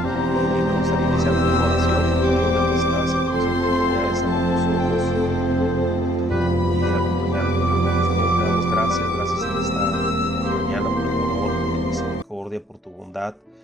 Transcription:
0.04 3.29 E1 medium
0.04 3.29 E2 medium
0.04 3.12 E3 medium
0.04 3.12 G3 medium
0.04 6.14 C4 medium
0.04 1.17 C4 medium
0.04 6.27 C4 medium
0.04 1.17 G4 medium
0.04 3.02 G4 medium
0.04 3.26 G4 medium
0.04 1.17 C5 medium
0.04 6.13 C5 medium
0.04 1.17 A#5 medium
0.04 1.20 A#5 medium
1.20 3.25 C4 medium
1.20 3.25 G4 medium
1.20 3.25 C5 medium
1.20 2.25 E6 medium
1.20 1.98 E6 loud
2.24 3.29 D6 medium
2.24 3.27 D6 medium
3.29 6.27 F1 medium
3.29 6.27 F2 medium
3.29 9.37 F3 medium
3.29 6.26 A3 medium
3.29 4.27 C4 medium
3.29 9.22 F4 medium
3.29 4.26 A4 medium
3.29 6.26 A4 medium
3.29 4.27 C5 medium
3.29 4.27 C6 medium
3.29 4.29 C6 loud
4.28 6.27 C4 medium
4.28 6.27 A4 medium
4.28 6.28 C5 medium
4.28 4.77 A5 medium
4.28 4.79 A5 medium
4.79 5.29 G5 medium
6.29 9.37 F1 medium
6.29 7.81 F2 medium
6.29 9.37 F2 medium
6.29 9.37 G3 medium
6.29 9.41 G3 medium
6.29 6.47 G3 medium
6.29 9.22 B3 medium
6.29 12.22 G4 medium
6.29 6.46 G4 medium
6.29 6.46 B4 medium
6.29 9.37 B4 medium
6.29 7.29 B5 medium
6.29 7.29 B5 loud
6.81 6.98 G3 soft
6.81 6.97 G4 medium
6.81 6.98 B4 medium
7.32 7.48 G3 medium
7.32 7.48 G4 medium
7.32 7.50 B4 medium
7.32 9.41 D6 loud
7.32 9.38 D6 medium
7.84 8.02 G3 medium
7.84 8.00 G4 soft
7.84 8.02 B4 soft
8.37 8.53 G3 medium
8.37 8.53 G4 soft
8.37 8.55 B4 medium
8.89 9.06 G3 soft
8.89 9.05 G4 soft
8.89 9.07 B4 soft
9.38 12.22 E1 medium
9.38 12.22 E2 medium
9.38 12.22 E3 medium
9.38 12.22 A#3 medium
9.38 9.57 A#3 soft
9.38 12.22 A#3 medium
9.38 12.22 C4 medium
9.38 12.22 G4 soft
9.38 9.57 G4 medium
9.38 12.22 C5 medium
9.38 10.41 E6 medium
9.38 10.42 E6 medium
9.42 9.58 C5 medium
9.92 10.08 A#3 soft
9.92 10.08 G4 soft
9.92 10.09 C5 soft
10.43 10.61 A#3 soft
10.43 10.59 G4 soft
10.43 10.62 C5 soft
10.43 11.90 C6 medium
10.43 12.21 C6 medium
10.95 11.11 A#3 soft
10.95 11.11 G4 soft
10.95 11.13 C5 soft
11.45 11.61 A#3 soft
11.45 11.62 G4 soft
11.45 11.64 C5 soft
11.95 12.11 A#3 soft
11.95 12.13 G4 soft
11.95 12.14 C5 soft

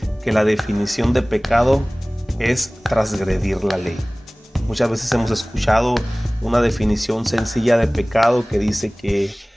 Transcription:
0.02 0.14 E1 medium
0.02 kick loud
0.02 shaker soft
0.20 shaker soft
0.31 mid tom medium
0.31 shaker medium
0.48 shaker soft
0.59 finger snap medium
0.59 kick medium
0.59 shaker soft
0.76 shaker soft
0.88 shaker medium
1.03 1.12 D2 medium
1.03 mid tom medium
1.03 shaker soft
1.16 kick loud
1.16 shaker soft
1.33 shaker soft
1.44 2.23 E1 medium
1.44 finger snap medium
1.44 shaker medium
1.62 shaker soft
1.72 kick loud
1.72 mid tom medium
1.72 shaker soft
1.90 shaker soft
2.01 shaker medium
2.18 shaker soft
2.29 2.40 A1 medium
2.29 kick loud
2.29 shaker soft
2.46 mid tom medium
2.46 shaker soft
2.58 shaker medium
2.74 shaker soft
2.85 finger snap medium
2.85 kick medium
2.85 shaker soft
3.03 shaker soft
3.14 mid tom medium
3.14 shaker medium
3.30 3.38 F#1 loud
3.30 shaker soft
3.42 kick loud
3.42 shaker soft
3.59 shaker soft
3.70 finger snap medium
3.70 shaker medium
3.87 mid tom medium
3.87 shaker soft
3.99 kick loud
3.99 shaker soft
4.16 shaker soft
4.27 shaker medium
4.44 shaker soft
4.55 4.67 A1 medium
4.55 kick loud
4.55 mid tom medium
4.55 shaker soft
4.72 shaker soft
4.84 shaker medium
5.00 shaker soft
5.12 finger snap medium
5.12 kick medium
5.12 shaker soft
5.28 mid tom medium
5.28 shaker soft
5.40 shaker medium
5.56 5.65 F#1 medium
5.56 shaker soft
5.68 kick loud
5.68 shaker soft
5.85 shaker soft
5.97 6.76 A1 medium
5.97 finger snap medium
5.97 mid tom medium
5.97 shaker medium
6.14 shaker soft
6.25 kick loud
6.25 shaker soft
6.42 shaker soft
6.54 shaker medium
6.69 mid tom medium
6.69 shaker soft
6.82 6.93 E1 medium
6.82 kick loud
6.82 shaker soft
6.98 shaker soft
7.10 shaker medium
7.26 mid tom medium
7.26 shaker soft
7.38 finger snap medium
7.38 kick medium
7.38 shaker soft
7.55 shaker soft
7.67 shaker medium
7.83 7.91 D2 medium
7.83 shaker soft
7.95 kick loud
7.95 mid tom medium
7.95 shaker soft
8.12 shaker soft
8.23 finger snap medium
8.23 shaker medium
8.40 shaker soft
8.51 kick medium
8.51 shaker soft
8.68 mid tom medium
8.68 shaker soft
8.80 shaker medium
8.97 shaker soft
9.08 9.12 E1 medium
9.08 kick loud
9.08 shaker soft

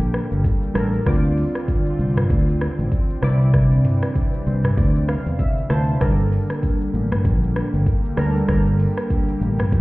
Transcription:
0.00 0.19 A#1 loud
0.00 1.02 D3 medium
0.00 0.74 G3 medium
0.00 3.19 G3 medium
0.00 1.02 A#3 medium
0.00 0.75 D4 medium
0.00 1.02 G4 loud
0.00 0.76 A4 medium
0.00 0.77 A#4 loud
0.00 shaker medium
0.14 cross-stick loud
0.32 0.41 G1 medium
0.32 shaker medium
0.44 kick loud
0.44 shaker medium
0.63 shaker medium
0.74 0.98 A1 loud
0.74 0.97 G3 medium
0.74 0.97 D4 medium
0.74 0.98 A4 medium
0.74 0.98 A#4 loud
0.74 cross-stick loud
0.74 shaker medium
0.93 shaker medium
1.05 1.43 D2 loud
1.05 1.89 D3 medium
1.05 3.21 D3 medium
1.05 1.89 C4 medium
1.05 5.97 C4 medium
1.05 3.21 F4 loud
1.05 1.90 F4 medium
1.05 1.90 D5 medium
1.05 kick loud
1.05 cross-stick loud
1.05 shaker medium
1.25 shaker medium
1.37 open hi-hat medium
1.37 shaker medium
1.55 cross-stick medium
1.55 shaker medium
1.68 kick medium
1.68 shaker medium
1.86 shaker medium
1.99 2.22 C2 medium
1.99 shaker medium
2.17 cross-stick loud
2.17 mid tom loud
2.17 shaker medium
2.30 2.66 D2 loud
2.30 kick loud
2.30 shaker medium
2.48 shaker medium
2.61 cross-stick loud
2.79 2.89 A1 medium
2.79 shaker soft
2.92 kick loud
2.92 shaker medium
3.10 shaker medium
3.22 3.82 C2 loud
3.22 4.22 C3 medium
3.22 9.81 D3 medium
3.22 5.98 E3 loud
3.22 5.98 G3 medium
3.22 4.23 C4 medium
3.22 4.23 E4 medium
3.22 4.23 D5 loud
3.22 cross-stick loud
3.22 shaker medium
3.41 shaker medium
3.54 kick loud
3.54 cross-stick medium
3.54 shaker medium
3.72 shaker medium
3.85 mid tom medium
3.85 open hi-hat medium
3.85 shaker medium
4.03 cross-stick loud
4.03 shaker medium
4.15 kick medium
4.15 shaker medium
4.33 shaker medium
4.47 4.69 C2 medium
4.47 4.75 C5 medium
4.47 shaker medium
4.64 cross-stick loud
4.64 mid tom loud
4.64 shaker medium
4.77 5.14 D2 loud
4.77 5.06 D5 medium
4.77 kick loud
4.77 shaker medium
4.96 shaker medium
5.08 5.37 F5 medium
5.08 cross-stick loud
5.08 shaker medium
5.26 5.36 E2 medium
5.26 shaker medium
5.39 5.68 E5 medium
5.39 kick medium
5.39 shaker medium
5.57 shaker medium
5.69 5.93 D2 loud
5.69 5.92 C3 medium
5.69 5.92 C4 medium
5.69 5.92 E4 medium
5.69 5.93 C5 loud
5.69 5.99 A5 medium
5.69 cross-stick loud
5.69 shaker medium
5.88 shaker soft
6.00 6.37 G1 loud
6.00 6.84 G3 medium
6.00 9.81 G3 medium
6.00 9.81 A#3 medium
6.00 6.84 D4 medium
6.00 9.81 G4 loud
6.00 6.85 A4 medium
6.00 6.85 A#4 loud
6.00 kick loud
6.00 cross-stick loud
6.00 shaker medium
6.19 shaker medium
6.32 open hi-hat medium
6.32 shaker medium
6.50 cross-stick medium
6.50 shaker medium
6.63 kick medium
6.63 shaker medium
6.81 shaker medium
6.94 7.17 A1 medium
6.94 shaker medium
7.12 cross-stick loud
7.12 mid tom loud
7.12 shaker medium
7.25 7.61 A#1 loud
7.25 kick loud
7.25 shaker medium
7.43 shaker medium
7.56 cross-stick loud
7.74 7.83 G1 medium
7.74 shaker medium
7.86 kick loud
7.86 shaker medium
8.05 shaker medium
8.16 8.41 D2 medium
8.16 8.39 G3 medium
8.16 8.40 D4 medium
8.16 8.40 A4 medium
8.16 8.40 A#4 loud
8.16 cross-stick loud
8.16 shaker medium
8.35 shaker medium
8.47 8.85 G1 loud
8.47 9.31 G3 medium
8.47 9.32 D4 medium
8.47 9.32 A4 medium
8.47 9.32 A#4 medium
8.47 kick loud
8.47 cross-stick loud
8.47 shaker medium
8.67 shaker medium
8.79 open hi-hat medium
8.79 shaker medium
8.97 cross-stick loud
8.97 shaker medium
9.10 kick medium
9.10 shaker medium
9.28 shaker medium
9.41 9.64 A1 medium
9.41 shaker medium
9.59 cross-stick loud
9.59 mid tom loud
9.59 shaker medium
9.72 9.81 A#1 loud
9.72 kick loud
9.72 shaker medium

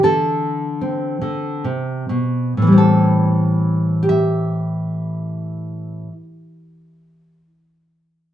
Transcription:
0.03 1.20 D3 medium
0.03 2.57 A4 medium
0.81 2.52 C4 soft
1.22 1.64 D3 medium
1.64 2.09 C3 medium
2.09 2.57 B2 medium
2.57 6.07 A2 medium
2.62 6.12 E3 soft
2.67 4.02 G3 soft
2.72 6.22 C4 soft
2.78 4.00 A4 medium
4.03 7.39 G4 medium
4.09 7.45 E5 medium

